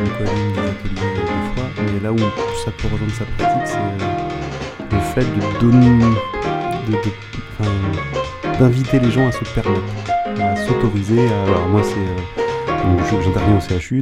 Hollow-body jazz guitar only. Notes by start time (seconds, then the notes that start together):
0.09 D5
0.27 A#4
0.56 G#3 C4 D4 D5
1.01 A#4
1.18 G#4
1.28 G#3 C4 D4
1.77 G#3 C4 D4
2.21 C5
2.39 A#4
3.39 D#3 G3 C#4 F4 F5
3.60 D#5
3.70 D#3 G3 C#4 F4
4.00 D#3 G3 C#4 F4
4.92 D#3 G3 C#4 F4
5.22 D#3 G3
5.43 C5
5.55 C#5
5.72 F4
5.85 A#4
6.03 C#5
6.16 C5
6.34 G#4
6.43 D#3 G3 C#4 F4 G4
6.64 F4
6.76 G4
6.93 A#4
7.66 C#5
7.83 D#3 G3
7.97 C#5
8.16 C5
8.43 D#3 G3 C#4 F4
8.87 D#5
9.04 D#3 G3
9.18 D#5
9.34 C#5
9.65 G#3 C4 F#4 A#4
10.08 F5
10.25 G#3 C4
10.39 F5
10.56 D#5
10.67 G#3 C4 F#4 A#4
11.17 A#4
11.46 G#3 C4 F#4 A#4 C5
11.60 G#4
11.77 G#3 C4 F#4 A#4
11.91 A#4
12.38 A#4
12.67 D#3 G3 C#4 F4 C#5
12.82 G4
12.97 D#3 G3 C#4 F4
13.12 A#4
13.40 D#3 G3 C#4 F4